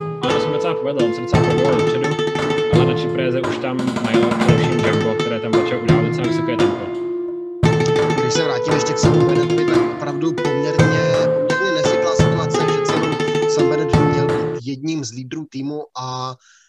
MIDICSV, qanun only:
0, 0, Header, 1, 2, 480
1, 0, Start_track
1, 0, Tempo, 700117
1, 917, Time_signature, 9, 3, 24, 8
1, 10009, End_track
2, 0, Start_track
2, 0, Title_t, "Qanun"
2, 0, Program_c, 0, 107
2, 0, Note_on_c, 0, 68, 93
2, 160, Note_on_c, 0, 71, 73
2, 207, Note_on_c, 0, 69, 91
2, 248, Note_off_c, 0, 68, 0
2, 682, Note_on_c, 0, 65, 79
2, 907, Note_off_c, 0, 71, 0
2, 921, Note_off_c, 0, 69, 0
2, 924, Note_on_c, 0, 69, 95
2, 982, Note_off_c, 0, 69, 0
2, 984, Note_on_c, 0, 69, 72
2, 1027, Note_off_c, 0, 69, 0
2, 1030, Note_on_c, 0, 69, 80
2, 1080, Note_off_c, 0, 69, 0
2, 1083, Note_on_c, 0, 69, 70
2, 1125, Note_off_c, 0, 69, 0
2, 1128, Note_on_c, 0, 69, 77
2, 1179, Note_off_c, 0, 69, 0
2, 1182, Note_on_c, 0, 69, 64
2, 1225, Note_off_c, 0, 69, 0
2, 1227, Note_on_c, 0, 69, 76
2, 1278, Note_off_c, 0, 69, 0
2, 1281, Note_on_c, 0, 69, 68
2, 1397, Note_off_c, 0, 69, 0
2, 1399, Note_on_c, 0, 69, 79
2, 1446, Note_off_c, 0, 69, 0
2, 1449, Note_on_c, 0, 69, 60
2, 1496, Note_off_c, 0, 69, 0
2, 1499, Note_on_c, 0, 69, 68
2, 1554, Note_off_c, 0, 69, 0
2, 1557, Note_on_c, 0, 69, 62
2, 1599, Note_off_c, 0, 65, 0
2, 1610, Note_off_c, 0, 69, 0
2, 1612, Note_on_c, 0, 69, 70
2, 1658, Note_off_c, 0, 69, 0
2, 1661, Note_on_c, 0, 69, 67
2, 1712, Note_off_c, 0, 69, 0
2, 1714, Note_on_c, 0, 69, 77
2, 1765, Note_off_c, 0, 69, 0
2, 1768, Note_on_c, 0, 69, 65
2, 1888, Note_on_c, 0, 65, 84
2, 2570, Note_off_c, 0, 69, 0
2, 2830, Note_off_c, 0, 65, 0
2, 2839, Note_on_c, 0, 65, 78
2, 3074, Note_on_c, 0, 69, 90
2, 3135, Note_off_c, 0, 69, 0
2, 3138, Note_on_c, 0, 69, 70
2, 3176, Note_off_c, 0, 69, 0
2, 3178, Note_on_c, 0, 69, 79
2, 3232, Note_off_c, 0, 69, 0
2, 3235, Note_on_c, 0, 69, 67
2, 3279, Note_off_c, 0, 69, 0
2, 3282, Note_on_c, 0, 69, 79
2, 3334, Note_off_c, 0, 69, 0
2, 3337, Note_on_c, 0, 69, 68
2, 3378, Note_off_c, 0, 69, 0
2, 3380, Note_on_c, 0, 69, 77
2, 3429, Note_off_c, 0, 69, 0
2, 3431, Note_on_c, 0, 69, 68
2, 3559, Note_off_c, 0, 69, 0
2, 3561, Note_on_c, 0, 69, 86
2, 3756, Note_off_c, 0, 65, 0
2, 3792, Note_on_c, 0, 65, 84
2, 4032, Note_off_c, 0, 65, 0
2, 4034, Note_on_c, 0, 65, 90
2, 4279, Note_on_c, 0, 64, 80
2, 4320, Note_off_c, 0, 65, 0
2, 4364, Note_off_c, 0, 69, 0
2, 4523, Note_on_c, 0, 65, 88
2, 4564, Note_off_c, 0, 64, 0
2, 5247, Note_on_c, 0, 69, 99
2, 5294, Note_off_c, 0, 69, 0
2, 5297, Note_on_c, 0, 69, 75
2, 5346, Note_off_c, 0, 69, 0
2, 5349, Note_on_c, 0, 69, 84
2, 5399, Note_off_c, 0, 69, 0
2, 5402, Note_on_c, 0, 69, 69
2, 5440, Note_off_c, 0, 65, 0
2, 5452, Note_off_c, 0, 69, 0
2, 5455, Note_on_c, 0, 69, 83
2, 5497, Note_off_c, 0, 69, 0
2, 5500, Note_on_c, 0, 69, 71
2, 5549, Note_off_c, 0, 69, 0
2, 5552, Note_on_c, 0, 69, 81
2, 5603, Note_off_c, 0, 69, 0
2, 5606, Note_on_c, 0, 69, 72
2, 5725, Note_on_c, 0, 71, 90
2, 5970, Note_off_c, 0, 69, 0
2, 5973, Note_on_c, 0, 69, 94
2, 6206, Note_on_c, 0, 65, 89
2, 6262, Note_off_c, 0, 65, 0
2, 6265, Note_on_c, 0, 65, 68
2, 6306, Note_off_c, 0, 65, 0
2, 6309, Note_on_c, 0, 65, 73
2, 6365, Note_off_c, 0, 65, 0
2, 6368, Note_on_c, 0, 65, 66
2, 6410, Note_off_c, 0, 65, 0
2, 6412, Note_on_c, 0, 65, 73
2, 6461, Note_off_c, 0, 65, 0
2, 6464, Note_on_c, 0, 65, 64
2, 6473, Note_off_c, 0, 71, 0
2, 6508, Note_off_c, 0, 65, 0
2, 6511, Note_on_c, 0, 65, 77
2, 6564, Note_off_c, 0, 65, 0
2, 6566, Note_on_c, 0, 65, 73
2, 6635, Note_on_c, 0, 64, 71
2, 6676, Note_off_c, 0, 65, 0
2, 6685, Note_on_c, 0, 65, 88
2, 6727, Note_off_c, 0, 64, 0
2, 6775, Note_off_c, 0, 69, 0
2, 7114, Note_on_c, 0, 71, 67
2, 7162, Note_on_c, 0, 69, 89
2, 7400, Note_on_c, 0, 72, 110
2, 7441, Note_off_c, 0, 71, 0
2, 7602, Note_off_c, 0, 65, 0
2, 7880, Note_off_c, 0, 72, 0
2, 7883, Note_on_c, 0, 72, 97
2, 7964, Note_off_c, 0, 69, 0
2, 8127, Note_on_c, 0, 69, 93
2, 8360, Note_off_c, 0, 69, 0
2, 8363, Note_on_c, 0, 69, 95
2, 8600, Note_on_c, 0, 68, 88
2, 8608, Note_off_c, 0, 72, 0
2, 8637, Note_off_c, 0, 69, 0
2, 8640, Note_on_c, 0, 69, 78
2, 8681, Note_off_c, 0, 68, 0
2, 8695, Note_on_c, 0, 68, 83
2, 8736, Note_off_c, 0, 69, 0
2, 8835, Note_on_c, 0, 69, 85
2, 8876, Note_off_c, 0, 68, 0
2, 8886, Note_off_c, 0, 69, 0
2, 8888, Note_on_c, 0, 69, 66
2, 8932, Note_off_c, 0, 69, 0
2, 8934, Note_on_c, 0, 69, 74
2, 8993, Note_off_c, 0, 69, 0
2, 8996, Note_on_c, 0, 69, 66
2, 9045, Note_off_c, 0, 69, 0
2, 9048, Note_on_c, 0, 69, 76
2, 9099, Note_off_c, 0, 69, 0
2, 9102, Note_on_c, 0, 69, 70
2, 9148, Note_off_c, 0, 69, 0
2, 9151, Note_on_c, 0, 69, 80
2, 9200, Note_off_c, 0, 69, 0
2, 9203, Note_on_c, 0, 69, 66
2, 9319, Note_on_c, 0, 65, 84
2, 9550, Note_off_c, 0, 69, 0
2, 9553, Note_on_c, 0, 69, 102
2, 10009, Note_off_c, 0, 65, 0
2, 10009, Note_off_c, 0, 69, 0
2, 10009, End_track
0, 0, End_of_file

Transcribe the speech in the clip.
ale to jsem docela povedl, on se docela probojoval dopředu, ale na Čipréze už tam najelo především Jumbo, které tam začalo udávat docela vysoké tempo. Když se vrátím ještě k samu Bennettovi, tak opravdu poměrně, poměrně nezvyklá situace, přeci jenom Sam Bennett měl být jedním z lídrů týmu a